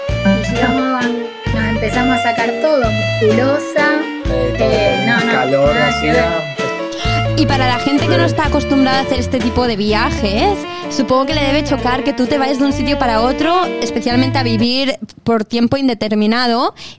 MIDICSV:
0, 0, Header, 1, 6, 480
1, 0, Start_track
1, 0, Key_signature, -1, "minor"
1, 0, Tempo, 459418
1, 96, Time_signature, 3, 2, 24, 8
1, 3456, Tempo, 469484
1, 15048, End_track
2, 0, Start_track
2, 0, Title_t, "Violin"
2, 0, Program_c, 0, 40
2, 85, Note_on_c, 0, 74, 110
2, 455, Note_on_c, 0, 76, 90
2, 470, Note_off_c, 0, 74, 0
2, 573, Note_on_c, 0, 77, 99
2, 588, Note_off_c, 0, 76, 0
2, 813, Note_on_c, 0, 74, 85
2, 829, Note_off_c, 0, 77, 0
2, 1045, Note_on_c, 0, 69, 71
2, 1061, Note_off_c, 0, 74, 0
2, 1232, Note_off_c, 0, 69, 0
2, 1239, Note_on_c, 0, 70, 59
2, 1280, Note_on_c, 0, 69, 72
2, 1296, Note_off_c, 0, 70, 0
2, 1501, Note_on_c, 0, 70, 93
2, 1517, Note_off_c, 0, 69, 0
2, 1602, Note_on_c, 0, 73, 88
2, 1618, Note_off_c, 0, 70, 0
2, 1660, Note_on_c, 0, 70, 98
2, 1676, Note_off_c, 0, 73, 0
2, 1834, Note_on_c, 0, 74, 86
2, 1850, Note_off_c, 0, 70, 0
2, 1975, Note_on_c, 0, 77, 106
2, 1991, Note_off_c, 0, 74, 0
2, 2461, Note_on_c, 0, 76, 88
2, 2476, Note_off_c, 0, 77, 0
2, 2786, Note_on_c, 0, 74, 91
2, 2801, Note_off_c, 0, 76, 0
2, 2942, Note_on_c, 0, 76, 120
2, 2958, Note_off_c, 0, 74, 0
2, 3433, Note_on_c, 0, 73, 100
2, 3449, Note_off_c, 0, 76, 0
2, 3906, Note_off_c, 0, 73, 0
2, 3912, Note_on_c, 0, 73, 85
2, 4155, Note_off_c, 0, 73, 0
2, 4161, Note_on_c, 0, 70, 70
2, 4391, Note_off_c, 0, 70, 0
2, 4397, Note_on_c, 0, 73, 94
2, 4720, Note_on_c, 0, 76, 85
2, 4736, Note_off_c, 0, 73, 0
2, 4887, Note_off_c, 0, 76, 0
2, 4893, Note_on_c, 0, 79, 106
2, 5364, Note_on_c, 0, 77, 90
2, 5380, Note_off_c, 0, 79, 0
2, 5678, Note_on_c, 0, 76, 77
2, 5694, Note_off_c, 0, 77, 0
2, 5833, Note_off_c, 0, 76, 0
2, 5839, Note_on_c, 0, 77, 111
2, 6308, Note_on_c, 0, 76, 94
2, 6324, Note_off_c, 0, 77, 0
2, 6793, Note_off_c, 0, 76, 0
2, 6799, Note_on_c, 0, 76, 87
2, 7016, Note_on_c, 0, 73, 76
2, 7031, Note_off_c, 0, 76, 0
2, 7233, Note_off_c, 0, 73, 0
2, 7239, Note_on_c, 0, 77, 114
2, 7485, Note_on_c, 0, 73, 92
2, 7500, Note_off_c, 0, 77, 0
2, 7722, Note_on_c, 0, 74, 98
2, 7737, Note_off_c, 0, 73, 0
2, 7967, Note_off_c, 0, 74, 0
2, 7974, Note_on_c, 0, 77, 90
2, 8206, Note_on_c, 0, 74, 84
2, 8221, Note_off_c, 0, 77, 0
2, 8481, Note_on_c, 0, 73, 82
2, 8497, Note_off_c, 0, 74, 0
2, 8628, Note_on_c, 0, 76, 71
2, 8643, Note_off_c, 0, 73, 0
2, 8707, Note_on_c, 0, 74, 101
2, 8722, Note_off_c, 0, 76, 0
2, 9680, Note_off_c, 0, 74, 0
2, 10199, Note_on_c, 0, 64, 85
2, 10476, Note_on_c, 0, 61, 76
2, 10492, Note_off_c, 0, 64, 0
2, 10677, Note_on_c, 0, 62, 87
2, 10692, Note_off_c, 0, 61, 0
2, 10947, Note_on_c, 0, 65, 81
2, 10962, Note_off_c, 0, 62, 0
2, 11157, Note_on_c, 0, 62, 72
2, 11172, Note_off_c, 0, 65, 0
2, 11419, Note_on_c, 0, 61, 78
2, 11434, Note_off_c, 0, 62, 0
2, 11643, Note_on_c, 0, 62, 107
2, 11659, Note_off_c, 0, 61, 0
2, 12028, Note_on_c, 0, 58, 70
2, 12043, Note_off_c, 0, 62, 0
2, 12125, Note_on_c, 0, 57, 82
2, 12140, Note_off_c, 0, 58, 0
2, 12357, Note_on_c, 0, 58, 78
2, 12372, Note_off_c, 0, 57, 0
2, 12587, Note_off_c, 0, 58, 0
2, 12603, Note_on_c, 0, 58, 77
2, 12828, Note_on_c, 0, 57, 79
2, 12843, Note_off_c, 0, 58, 0
2, 13065, Note_on_c, 0, 62, 101
2, 13080, Note_off_c, 0, 57, 0
2, 13301, Note_on_c, 0, 61, 84
2, 13316, Note_off_c, 0, 62, 0
2, 13532, Note_on_c, 0, 62, 91
2, 13547, Note_off_c, 0, 61, 0
2, 13785, Note_on_c, 0, 65, 89
2, 13800, Note_off_c, 0, 62, 0
2, 14008, Note_on_c, 0, 64, 77
2, 14023, Note_off_c, 0, 65, 0
2, 14263, Note_on_c, 0, 62, 68
2, 14278, Note_off_c, 0, 64, 0
2, 14467, Note_off_c, 0, 62, 0
2, 14473, Note_on_c, 0, 64, 94
2, 14715, Note_off_c, 0, 64, 0
2, 14730, Note_on_c, 0, 64, 77
2, 14991, Note_on_c, 0, 61, 73
2, 15007, Note_off_c, 0, 64, 0
2, 15048, Note_off_c, 0, 61, 0
2, 15048, End_track
3, 0, Start_track
3, 0, Title_t, "Pan flute"
3, 0, Program_c, 1, 75
3, 3444, Note_on_c, 1, 64, 70
3, 3927, Note_off_c, 1, 64, 0
3, 3933, Note_on_c, 1, 64, 70
3, 4168, Note_off_c, 1, 64, 0
3, 4193, Note_on_c, 1, 62, 56
3, 4399, Note_off_c, 1, 62, 0
3, 4405, Note_on_c, 1, 64, 73
3, 4747, Note_on_c, 1, 67, 63
3, 4763, Note_off_c, 1, 64, 0
3, 4883, Note_off_c, 1, 67, 0
3, 4889, Note_on_c, 1, 73, 70
3, 5345, Note_on_c, 1, 69, 72
3, 5361, Note_off_c, 1, 73, 0
3, 5682, Note_on_c, 1, 67, 66
3, 5698, Note_off_c, 1, 69, 0
3, 5801, Note_off_c, 1, 67, 0
3, 5807, Note_on_c, 1, 69, 98
3, 6283, Note_off_c, 1, 69, 0
3, 6283, Note_on_c, 1, 69, 75
3, 6557, Note_off_c, 1, 69, 0
3, 6781, Note_on_c, 1, 69, 85
3, 7005, Note_on_c, 1, 64, 71
3, 7020, Note_off_c, 1, 69, 0
3, 7235, Note_off_c, 1, 64, 0
3, 7241, Note_on_c, 1, 69, 85
3, 7505, Note_on_c, 1, 64, 73
3, 7520, Note_off_c, 1, 69, 0
3, 7732, Note_on_c, 1, 65, 68
3, 7747, Note_off_c, 1, 64, 0
3, 7970, Note_off_c, 1, 65, 0
3, 7976, Note_on_c, 1, 69, 79
3, 8201, Note_on_c, 1, 67, 84
3, 8216, Note_off_c, 1, 69, 0
3, 8457, Note_on_c, 1, 64, 71
3, 8473, Note_off_c, 1, 67, 0
3, 8601, Note_on_c, 1, 67, 53
3, 8616, Note_off_c, 1, 64, 0
3, 8693, Note_on_c, 1, 65, 83
3, 8709, Note_off_c, 1, 67, 0
3, 9673, Note_off_c, 1, 65, 0
3, 15048, End_track
4, 0, Start_track
4, 0, Title_t, "Steel-string acoustic guitar"
4, 0, Program_c, 2, 25
4, 573, Note_on_c, 2, 58, 48
4, 577, Note_on_c, 2, 62, 50
4, 581, Note_on_c, 2, 65, 48
4, 586, Note_on_c, 2, 69, 55
4, 824, Note_off_c, 2, 62, 0
4, 825, Note_off_c, 2, 58, 0
4, 828, Note_off_c, 2, 65, 0
4, 830, Note_off_c, 2, 69, 0
4, 1060, Note_on_c, 2, 58, 59
4, 1068, Note_on_c, 2, 62, 48
4, 1074, Note_on_c, 2, 65, 54
4, 1074, Note_on_c, 2, 69, 60
4, 1304, Note_off_c, 2, 58, 0
4, 1308, Note_off_c, 2, 62, 0
4, 1309, Note_off_c, 2, 65, 0
4, 1311, Note_off_c, 2, 69, 0
4, 1994, Note_on_c, 2, 58, 51
4, 2000, Note_on_c, 2, 62, 44
4, 2009, Note_on_c, 2, 65, 51
4, 2016, Note_on_c, 2, 67, 56
4, 2248, Note_off_c, 2, 58, 0
4, 2250, Note_off_c, 2, 62, 0
4, 2255, Note_off_c, 2, 65, 0
4, 2256, Note_off_c, 2, 67, 0
4, 2478, Note_on_c, 2, 58, 57
4, 2480, Note_on_c, 2, 62, 49
4, 2486, Note_on_c, 2, 65, 58
4, 2494, Note_on_c, 2, 67, 73
4, 2733, Note_off_c, 2, 62, 0
4, 2734, Note_off_c, 2, 58, 0
4, 2737, Note_off_c, 2, 65, 0
4, 2741, Note_off_c, 2, 67, 0
4, 3439, Note_on_c, 2, 57, 57
4, 3449, Note_on_c, 2, 61, 42
4, 3451, Note_on_c, 2, 67, 68
4, 3458, Note_on_c, 2, 64, 44
4, 3694, Note_off_c, 2, 57, 0
4, 3699, Note_off_c, 2, 61, 0
4, 3701, Note_off_c, 2, 64, 0
4, 3701, Note_off_c, 2, 67, 0
4, 3937, Note_on_c, 2, 57, 53
4, 3944, Note_on_c, 2, 61, 46
4, 3944, Note_on_c, 2, 67, 59
4, 3954, Note_on_c, 2, 64, 46
4, 4188, Note_off_c, 2, 57, 0
4, 4189, Note_off_c, 2, 61, 0
4, 4193, Note_off_c, 2, 64, 0
4, 4193, Note_off_c, 2, 67, 0
4, 4893, Note_on_c, 2, 57, 56
4, 4899, Note_on_c, 2, 61, 49
4, 4905, Note_on_c, 2, 67, 59
4, 4909, Note_on_c, 2, 64, 45
4, 5149, Note_off_c, 2, 57, 0
4, 5151, Note_off_c, 2, 61, 0
4, 5154, Note_off_c, 2, 64, 0
4, 5155, Note_off_c, 2, 67, 0
4, 5378, Note_on_c, 2, 57, 62
4, 5385, Note_on_c, 2, 61, 51
4, 5393, Note_on_c, 2, 67, 63
4, 5394, Note_on_c, 2, 64, 49
4, 5628, Note_off_c, 2, 57, 0
4, 5632, Note_off_c, 2, 61, 0
4, 5634, Note_off_c, 2, 64, 0
4, 5636, Note_off_c, 2, 67, 0
4, 6331, Note_on_c, 2, 53, 54
4, 6341, Note_on_c, 2, 57, 55
4, 6344, Note_on_c, 2, 62, 42
4, 6345, Note_on_c, 2, 64, 61
4, 6580, Note_off_c, 2, 53, 0
4, 6584, Note_off_c, 2, 62, 0
4, 6586, Note_off_c, 2, 57, 0
4, 6587, Note_off_c, 2, 64, 0
4, 6804, Note_on_c, 2, 53, 61
4, 6810, Note_on_c, 2, 57, 56
4, 6815, Note_on_c, 2, 64, 76
4, 6818, Note_on_c, 2, 62, 48
4, 7052, Note_off_c, 2, 53, 0
4, 7055, Note_off_c, 2, 57, 0
4, 7056, Note_off_c, 2, 62, 0
4, 7057, Note_off_c, 2, 64, 0
4, 7748, Note_on_c, 2, 53, 54
4, 7755, Note_on_c, 2, 57, 47
4, 7763, Note_on_c, 2, 62, 48
4, 7767, Note_on_c, 2, 65, 63
4, 7999, Note_off_c, 2, 53, 0
4, 8003, Note_off_c, 2, 57, 0
4, 8005, Note_off_c, 2, 62, 0
4, 8009, Note_off_c, 2, 65, 0
4, 8228, Note_on_c, 2, 55, 67
4, 8232, Note_on_c, 2, 57, 59
4, 8240, Note_on_c, 2, 62, 51
4, 8242, Note_on_c, 2, 64, 73
4, 8478, Note_off_c, 2, 55, 0
4, 8481, Note_off_c, 2, 57, 0
4, 8483, Note_off_c, 2, 62, 0
4, 8485, Note_off_c, 2, 64, 0
4, 9196, Note_on_c, 2, 53, 52
4, 9204, Note_on_c, 2, 57, 39
4, 9205, Note_on_c, 2, 62, 53
4, 9214, Note_on_c, 2, 64, 57
4, 9447, Note_off_c, 2, 53, 0
4, 9448, Note_off_c, 2, 57, 0
4, 9450, Note_off_c, 2, 62, 0
4, 9455, Note_off_c, 2, 64, 0
4, 9685, Note_on_c, 2, 53, 59
4, 9689, Note_on_c, 2, 57, 59
4, 9695, Note_on_c, 2, 62, 53
4, 9697, Note_on_c, 2, 64, 69
4, 9939, Note_off_c, 2, 53, 0
4, 9942, Note_off_c, 2, 57, 0
4, 9942, Note_off_c, 2, 62, 0
4, 9945, Note_off_c, 2, 64, 0
4, 10668, Note_on_c, 2, 53, 45
4, 10671, Note_on_c, 2, 57, 42
4, 10679, Note_on_c, 2, 64, 56
4, 10682, Note_on_c, 2, 62, 39
4, 10915, Note_off_c, 2, 53, 0
4, 10918, Note_off_c, 2, 57, 0
4, 10920, Note_off_c, 2, 62, 0
4, 10921, Note_off_c, 2, 64, 0
4, 11139, Note_on_c, 2, 53, 50
4, 11140, Note_on_c, 2, 57, 45
4, 11149, Note_on_c, 2, 62, 40
4, 11153, Note_on_c, 2, 64, 52
4, 11392, Note_off_c, 2, 53, 0
4, 11395, Note_off_c, 2, 57, 0
4, 11396, Note_off_c, 2, 62, 0
4, 11399, Note_off_c, 2, 64, 0
4, 12116, Note_on_c, 2, 57, 43
4, 12122, Note_on_c, 2, 58, 45
4, 12126, Note_on_c, 2, 62, 42
4, 12130, Note_on_c, 2, 65, 53
4, 12360, Note_off_c, 2, 57, 0
4, 12362, Note_off_c, 2, 62, 0
4, 12363, Note_off_c, 2, 58, 0
4, 12366, Note_off_c, 2, 65, 0
4, 12595, Note_on_c, 2, 57, 49
4, 12601, Note_on_c, 2, 58, 53
4, 12610, Note_on_c, 2, 62, 46
4, 12613, Note_on_c, 2, 65, 58
4, 12837, Note_off_c, 2, 57, 0
4, 12841, Note_off_c, 2, 58, 0
4, 12843, Note_off_c, 2, 62, 0
4, 12846, Note_off_c, 2, 65, 0
4, 13547, Note_on_c, 2, 55, 54
4, 13554, Note_on_c, 2, 58, 35
4, 13554, Note_on_c, 2, 62, 48
4, 13559, Note_on_c, 2, 65, 54
4, 13789, Note_off_c, 2, 55, 0
4, 13789, Note_off_c, 2, 58, 0
4, 13792, Note_off_c, 2, 62, 0
4, 13794, Note_off_c, 2, 65, 0
4, 14016, Note_on_c, 2, 55, 56
4, 14020, Note_on_c, 2, 58, 54
4, 14025, Note_on_c, 2, 62, 50
4, 14031, Note_on_c, 2, 65, 57
4, 14264, Note_off_c, 2, 55, 0
4, 14267, Note_off_c, 2, 58, 0
4, 14269, Note_off_c, 2, 62, 0
4, 14272, Note_off_c, 2, 65, 0
4, 14985, Note_on_c, 2, 55, 46
4, 14992, Note_on_c, 2, 57, 44
4, 14995, Note_on_c, 2, 61, 34
4, 14998, Note_on_c, 2, 64, 45
4, 15048, Note_off_c, 2, 55, 0
4, 15048, Note_off_c, 2, 57, 0
4, 15048, Note_off_c, 2, 61, 0
4, 15048, Note_off_c, 2, 64, 0
4, 15048, End_track
5, 0, Start_track
5, 0, Title_t, "Upright bass"
5, 0, Program_c, 3, 32
5, 97, Note_on_c, 3, 34, 83
5, 721, Note_off_c, 3, 34, 0
5, 1531, Note_on_c, 3, 31, 85
5, 2152, Note_off_c, 3, 31, 0
5, 2969, Note_on_c, 3, 33, 83
5, 3600, Note_off_c, 3, 33, 0
5, 4418, Note_on_c, 3, 33, 78
5, 5046, Note_off_c, 3, 33, 0
5, 5859, Note_on_c, 3, 38, 87
5, 6478, Note_off_c, 3, 38, 0
5, 7283, Note_on_c, 3, 33, 88
5, 7901, Note_off_c, 3, 33, 0
5, 8235, Note_on_c, 3, 33, 98
5, 8546, Note_off_c, 3, 33, 0
5, 8715, Note_on_c, 3, 38, 87
5, 9190, Note_off_c, 3, 38, 0
5, 9442, Note_on_c, 3, 41, 72
5, 9657, Note_off_c, 3, 41, 0
5, 9682, Note_on_c, 3, 40, 71
5, 9912, Note_off_c, 3, 40, 0
5, 9943, Note_on_c, 3, 38, 63
5, 10155, Note_off_c, 3, 38, 0
5, 10174, Note_on_c, 3, 38, 74
5, 10805, Note_off_c, 3, 38, 0
5, 11638, Note_on_c, 3, 34, 76
5, 12258, Note_off_c, 3, 34, 0
5, 13067, Note_on_c, 3, 31, 77
5, 13685, Note_off_c, 3, 31, 0
5, 14500, Note_on_c, 3, 33, 82
5, 14975, Note_off_c, 3, 33, 0
5, 15048, End_track
6, 0, Start_track
6, 0, Title_t, "Drums"
6, 93, Note_on_c, 9, 36, 76
6, 93, Note_on_c, 9, 51, 44
6, 197, Note_off_c, 9, 51, 0
6, 198, Note_off_c, 9, 36, 0
6, 577, Note_on_c, 9, 38, 61
6, 577, Note_on_c, 9, 51, 39
6, 682, Note_off_c, 9, 38, 0
6, 682, Note_off_c, 9, 51, 0
6, 1054, Note_on_c, 9, 38, 67
6, 1054, Note_on_c, 9, 51, 41
6, 1159, Note_off_c, 9, 38, 0
6, 1159, Note_off_c, 9, 51, 0
6, 1298, Note_on_c, 9, 51, 35
6, 1403, Note_off_c, 9, 51, 0
6, 1531, Note_on_c, 9, 36, 71
6, 1533, Note_on_c, 9, 51, 45
6, 1635, Note_off_c, 9, 36, 0
6, 1637, Note_off_c, 9, 51, 0
6, 2014, Note_on_c, 9, 38, 60
6, 2014, Note_on_c, 9, 51, 46
6, 2118, Note_off_c, 9, 38, 0
6, 2118, Note_off_c, 9, 51, 0
6, 2485, Note_on_c, 9, 38, 61
6, 2485, Note_on_c, 9, 51, 45
6, 2590, Note_off_c, 9, 38, 0
6, 2590, Note_off_c, 9, 51, 0
6, 2729, Note_on_c, 9, 51, 41
6, 2834, Note_off_c, 9, 51, 0
6, 2961, Note_on_c, 9, 51, 44
6, 2967, Note_on_c, 9, 36, 79
6, 3066, Note_off_c, 9, 51, 0
6, 3072, Note_off_c, 9, 36, 0
6, 3452, Note_on_c, 9, 38, 55
6, 3452, Note_on_c, 9, 51, 44
6, 3554, Note_off_c, 9, 38, 0
6, 3554, Note_off_c, 9, 51, 0
6, 3936, Note_on_c, 9, 38, 56
6, 3936, Note_on_c, 9, 51, 46
6, 4038, Note_off_c, 9, 38, 0
6, 4038, Note_off_c, 9, 51, 0
6, 4185, Note_on_c, 9, 51, 37
6, 4287, Note_off_c, 9, 51, 0
6, 4420, Note_on_c, 9, 51, 37
6, 4421, Note_on_c, 9, 36, 73
6, 4523, Note_off_c, 9, 36, 0
6, 4523, Note_off_c, 9, 51, 0
6, 4904, Note_on_c, 9, 38, 59
6, 4904, Note_on_c, 9, 51, 36
6, 5006, Note_off_c, 9, 38, 0
6, 5006, Note_off_c, 9, 51, 0
6, 5382, Note_on_c, 9, 38, 62
6, 5382, Note_on_c, 9, 51, 41
6, 5485, Note_off_c, 9, 38, 0
6, 5485, Note_off_c, 9, 51, 0
6, 5633, Note_on_c, 9, 51, 38
6, 5735, Note_off_c, 9, 51, 0
6, 5859, Note_on_c, 9, 36, 67
6, 5861, Note_on_c, 9, 51, 45
6, 5962, Note_off_c, 9, 36, 0
6, 5963, Note_off_c, 9, 51, 0
6, 6343, Note_on_c, 9, 38, 55
6, 6343, Note_on_c, 9, 51, 40
6, 6445, Note_off_c, 9, 38, 0
6, 6445, Note_off_c, 9, 51, 0
6, 6810, Note_on_c, 9, 38, 67
6, 6810, Note_on_c, 9, 51, 51
6, 6912, Note_off_c, 9, 38, 0
6, 6912, Note_off_c, 9, 51, 0
6, 7049, Note_on_c, 9, 51, 46
6, 7152, Note_off_c, 9, 51, 0
6, 7278, Note_on_c, 9, 51, 39
6, 7280, Note_on_c, 9, 36, 71
6, 7380, Note_off_c, 9, 51, 0
6, 7383, Note_off_c, 9, 36, 0
6, 7754, Note_on_c, 9, 38, 56
6, 7754, Note_on_c, 9, 51, 43
6, 7856, Note_off_c, 9, 38, 0
6, 7856, Note_off_c, 9, 51, 0
6, 8231, Note_on_c, 9, 38, 66
6, 8231, Note_on_c, 9, 51, 45
6, 8333, Note_off_c, 9, 38, 0
6, 8333, Note_off_c, 9, 51, 0
6, 8480, Note_on_c, 9, 51, 40
6, 8582, Note_off_c, 9, 51, 0
6, 8703, Note_on_c, 9, 51, 40
6, 8710, Note_on_c, 9, 36, 75
6, 8805, Note_off_c, 9, 51, 0
6, 8812, Note_off_c, 9, 36, 0
6, 9194, Note_on_c, 9, 38, 51
6, 9194, Note_on_c, 9, 51, 43
6, 9296, Note_off_c, 9, 38, 0
6, 9296, Note_off_c, 9, 51, 0
6, 9682, Note_on_c, 9, 38, 60
6, 9682, Note_on_c, 9, 51, 41
6, 9784, Note_off_c, 9, 38, 0
6, 9784, Note_off_c, 9, 51, 0
6, 9935, Note_on_c, 9, 51, 40
6, 10037, Note_off_c, 9, 51, 0
6, 15048, End_track
0, 0, End_of_file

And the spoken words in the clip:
y llegamos a Bangkok, nos empezamos a sacar todo, musculosa. Eh, todo, eh, un calor así y para la gente que no está acostumbrada a hacer este tipo de viajes, supongo que le debe chocar que tú te vayas de un sitio para otro, especialmente a vivir por tiempo indeterminado,